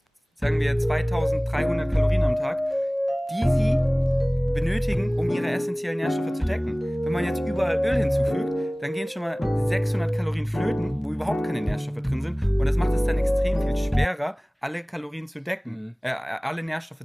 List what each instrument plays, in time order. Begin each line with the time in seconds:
0.42 upright bass A#1, vibraphone G#4
0.83 vibraphone A#4
1.20 vibraphone C#5
1.54 grand piano D#3 G#3 C4 F4
1.58 vibraphone D#5
1.62 grand piano C#4
1.92 upright bass G#1, vibraphone D#5
2.71 vibraphone C#5
3.08 vibraphone F5
3.41 upright bass F1, grand piano D#3 G#3 C#4 F4, vibraphone D#5
3.76 vibraphone C5
3.83 vibraphone C#5
4.20 vibraphone B4
4.92 upright bass A#1, vibraphone G#4
5.27 grand piano C3 F3 A#3 D4
6.03 grand piano D#3 G#3 C#4 F#4
6.41 upright bass D#2, vibraphone F#4
6.81 vibraphone A#4
7.16 grand piano D#3 G#3 C#4 F4, vibraphone C5
7.26 grand piano F#4
7.56 vibraphone C#5
7.91 upright bass C#2, vibraphone C#5
8.26 grand piano D#3 G#3 C#4, vibraphone A4
8.31 grand piano F#4, vibraphone A#4
9.07 vibraphone C5
9.39 upright bass A1, grand piano E3 A3 D4 G4
9.45 vibraphone B4
10.53 grand piano E3 A3 D4 F#4
10.92 upright bass D2
11.28 grand piano E3 A3 D4 F#4
11.67 upright bass D3
12.04 upright bass D2
12.42 upright bass G1, vibraphone G4
12.78 grand piano E3 A3 D4 F#4, vibraphone B4
13.18 vibraphone C#5
13.53 grand piano E3 A3 D4 G4, vibraphone D5
13.92 upright bass F#1, vibraphone F#5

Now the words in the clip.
sagen wir, 2300 Kalorien am Tag, die sie benötigen, um ihre essentiellen Nährstoffe zu decken. Wenn man jetzt überall Öl hinzufügt, dann gehen schon mal 600 Kalorien flöten, wo überhaupt keine Nährstoffe drin sind. Und das macht es dann extrem viel schwerer, alle Kalorien zu decken, äh, alle Nährstoffe